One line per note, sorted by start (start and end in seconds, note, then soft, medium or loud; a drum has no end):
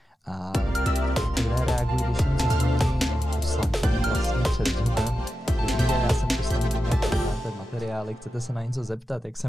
0.54 0.84 C2 loud
0.54 0.83 C3 loud
0.54 2.17 C3 medium
0.54 2.17 G3 medium
0.54 2.17 A#3 medium
0.54 0.83 C4 medium
0.54 0.83 F4 medium
0.54 3.60 F4 medium
0.54 0.83 G4 medium
0.54 0.83 A#4 medium
0.54 0.84 A#4 medium
0.54 0.83 D5 medium
0.54 0.84 D5 loud
0.54 0.83 F5 loud
0.54 0.83 F6 loud
0.54 kick loud
0.54 closed hi-hat medium
0.75 0.87 F6 medium
0.75 closed hi-hat medium
0.84 1.14 C2 loud
0.84 2.16 C3 medium
0.84 2.16 C4 medium
0.84 1.14 C4 medium
0.84 2.17 F4 medium
0.84 1.14 G4 medium
0.84 1.14 A#4 medium
0.84 2.17 A#4 medium
0.84 1.14 D5 medium
0.84 2.18 D5 medium
0.84 1.14 E5 medium
0.84 1.14 E6 loud
0.84 closed hi-hat medium
0.96 closed hi-hat medium
1.16 2.17 C2 medium
1.16 2.17 C4 medium
1.16 2.17 G4 medium
1.16 2.17 A#4 medium
1.16 2.17 D5 medium
1.16 2.17 F5 medium
1.16 1.48 C6 medium
1.16 2.17 F6 medium
1.16 kick loud
1.16 snare medium
1.16 closed hi-hat medium
1.37 snare loud
1.37 closed hi-hat medium
1.57 closed hi-hat medium
1.68 1.87 A5 medium
1.68 kick medium
1.68 snare medium
1.68 closed hi-hat medium
1.78 closed hi-hat medium
1.89 2.19 A5 medium
1.98 closed hi-hat medium
2.18 2.48 D2 loud
2.18 2.47 D3 loud
2.18 5.24 D3 medium
2.18 3.61 A3 medium
2.18 3.61 C4 medium
2.18 2.47 D4 medium
2.18 2.48 D4 medium
2.18 2.48 F4 medium
2.18 2.48 A4 medium
2.18 2.48 C5 medium
2.18 2.48 E5 medium
2.18 2.48 E5 loud
2.18 2.48 F5 medium
2.18 2.48 F6 medium
2.18 kick loud
2.18 closed hi-hat medium
2.39 2.71 A5 medium
2.39 snare medium
2.39 closed hi-hat medium
2.48 2.79 D2 loud
2.48 3.61 D3 medium
2.48 3.61 D4 medium
2.48 2.78 D4 loud
2.48 3.62 F4 medium
2.48 2.78 A4 medium
2.48 2.78 C5 medium
2.48 3.62 C5 medium
2.48 2.78 E5 medium
2.48 2.78 F5 loud
2.48 2.78 F6 loud
2.48 closed hi-hat medium
2.60 closed hi-hat medium
2.81 3.60 D2 loud
2.81 3.62 D4 medium
2.81 3.62 A4 medium
2.81 3.62 C5 medium
2.81 3.62 E5 medium
2.81 3.62 F5 medium
2.81 3.38 A5 medium
2.81 3.62 D6 medium
2.81 kick loud
2.81 snare medium
2.81 closed hi-hat medium
3.01 snare loud
3.01 closed hi-hat medium
3.22 closed hi-hat medium
3.33 closed hi-hat medium
3.42 closed hi-hat medium
3.63 5.25 G3 medium
3.63 5.25 A#3 medium
3.63 5.25 F4 medium
3.63 kick loud
3.63 closed hi-hat medium
3.74 snare medium
3.82 4.13 A#1 loud
3.82 4.12 A#3 loud
3.82 4.12 A#3 medium
3.82 4.12 F4 medium
3.82 4.12 G4 medium
3.82 4.12 C5 medium
3.82 4.12 D5 medium
3.82 4.13 D5 loud
3.82 4.12 G5 loud
3.82 4.12 G6 loud
3.82 kick loud
3.82 closed hi-hat medium
4.04 4.16 F6 medium
4.04 closed hi-hat medium
4.13 4.43 A#1 loud
4.13 5.25 A#3 medium
4.13 4.43 A#3 medium
4.13 5.25 F4 medium
4.13 4.43 F4 medium
4.13 5.26 G4 medium
4.13 4.43 C5 medium
4.13 5.26 C5 medium
4.13 4.43 D5 medium
4.13 5.27 D5 medium
4.13 4.43 F5 loud
4.13 4.43 F6 loud
4.13 closed hi-hat medium
4.24 closed hi-hat medium
4.45 5.24 A#1 loud
4.45 5.26 A#3 medium
4.45 5.26 F4 medium
4.45 5.26 C5 medium
4.45 5.26 D5 medium
4.45 5.26 G5 medium
4.45 4.76 C6 medium
4.45 5.26 G6 medium
4.45 kick loud
4.45 snare medium
4.45 closed hi-hat medium
4.66 snare loud
4.66 closed hi-hat medium
4.86 closed hi-hat medium
4.97 5.15 A5 medium
4.97 kick medium
4.97 snare medium
4.97 closed hi-hat medium
5.07 closed hi-hat medium
5.27 7.10 C3 medium
5.27 7.10 F3 medium
5.27 7.10 A3 medium
5.27 7.10 E5 medium
5.27 closed hi-hat medium
5.47 5.77 A1 loud
5.47 5.76 A3 loud
5.47 5.76 A3 medium
5.47 5.76 F4 medium
5.47 5.77 G4 medium
5.47 5.76 C5 medium
5.47 5.77 C5 medium
5.47 5.76 E5 medium
5.47 5.77 E5 loud
5.47 5.76 G5 loud
5.47 5.76 G6 medium
5.47 kick loud
5.47 closed hi-hat medium
5.59 5.70 A5 medium
5.68 snare medium
5.68 closed hi-hat medium
5.77 6.07 A1 loud
5.77 6.48 A3 medium
5.77 6.07 A3 loud
5.77 6.48 F4 medium
5.77 6.07 F4 medium
5.77 6.49 G4 medium
5.77 6.07 C5 medium
5.77 6.49 C5 medium
5.77 6.07 E5 medium
5.77 6.07 G5 loud
5.77 6.07 G6 loud
5.77 closed hi-hat medium
5.81 6.50 E5 medium
5.89 6.01 A5 medium
5.89 closed hi-hat medium
6.09 6.49 A1 loud
6.09 6.48 A3 medium
6.09 6.48 F4 medium
6.09 6.48 C5 medium
6.09 6.48 E5 medium
6.09 6.48 G5 medium
6.09 6.21 A5 medium
6.09 6.49 G6 medium
6.09 kick loud
6.09 snare medium
6.09 closed hi-hat medium
6.30 snare loud
6.30 closed hi-hat medium
6.49 6.90 A1 loud
6.49 6.89 A3 medium
6.49 6.89 F4 medium
6.49 6.89 G4 medium
6.49 6.89 C5 medium
6.49 6.89 E5 medium
6.49 6.90 E5 medium
6.49 6.89 G5 loud
6.49 6.89 G6 loud
6.49 closed hi-hat medium
6.61 closed hi-hat medium
6.71 closed hi-hat medium
6.90 7.10 A1 loud
6.90 6.99 A3 medium
6.90 7.10 A3 medium
6.90 6.99 F4 medium
6.90 7.10 F4 medium
6.90 7.00 G4 medium
6.90 7.10 C5 medium
6.90 7.00 C5 medium
6.90 7.10 E5 medium
6.90 7.00 E5 loud
6.90 7.10 A5 medium
6.90 7.12 A5 medium
6.90 7.10 A6 medium
6.90 kick loud
6.90 closed hi-hat medium
7.02 snare medium
7.09 7.31 F1 loud
7.09 7.31 C3 medium
7.09 7.26 F3 medium
7.09 7.28 F3 medium
7.09 7.31 F3 medium
7.09 7.31 A3 medium
7.09 7.31 D4 medium
7.09 7.27 F4 medium
7.09 7.28 G4 medium
7.09 7.28 A4 medium
7.09 7.28 D5 medium
7.09 7.28 G5 loud
7.09 7.28 G6 loud
7.09 kick loud
7.09 crash medium
7.14 7.28 A4 medium
7.14 7.29 D5 loud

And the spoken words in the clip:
A jak lidé reagují, když jim zazvoní eh, poslankyně vlastně před domem. Dobrý den, já jsem poslankyně, tady máte materiály, chcete se na něco zeptat, jak se